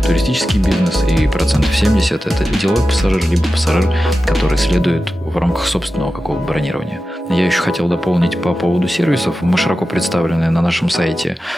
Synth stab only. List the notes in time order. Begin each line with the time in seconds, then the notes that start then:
0.03 G#3 C#4 D#4 E4 B4
0.41 G#3 C#4 D#4 E4 B4
0.64 G#3 C#4 D#4 E4 B4
0.94 A3 C#4 E4 G#4 B4
1.85 A3 C#4 E4 G#4 B4
2.31 A3 C#4 E4 G#4 B4
2.68 A3 C#4 E4 G#4 B4
3.67 B3 D#4 F#4 G#4 B4
4.05 B3 D#4 F#4 G#4 B4
4.27 B3 D#4 F#4 G#4 B4
4.58 G#3 C#4 D#4 E4 B4
5.49 C#4 D#4 E4 G#4 B4
5.94 C#4 D#4 E4 G#4 B4
6.32 C#4 D#4 E4 G#4 B4
7.30 C#4 D#4 E4 G#4 B4
7.68 C#4 D#4 E4 G#4 B4
7.91 C#4 D#4 E4 G#4 B4
8.21 F#2 A3 C#4 E4 G#4 B4
9.12 F#2 A3 C#4 E4 G#4 B4
9.58 F#2 A3 C#4 E4 G#4 B4
9.95 F#2 A3 C#4 E4 G#4 B4
10.94 B3 D#4 F#4 G#4 B4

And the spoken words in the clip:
туристический бизнес, и процентов 70– это деловой пассажир, либо пассажир, который следует в рамках собственного какого-то бронирования. Я еще хотел дополнить по поводу сервисов. Мы широко представлены на нашем сайте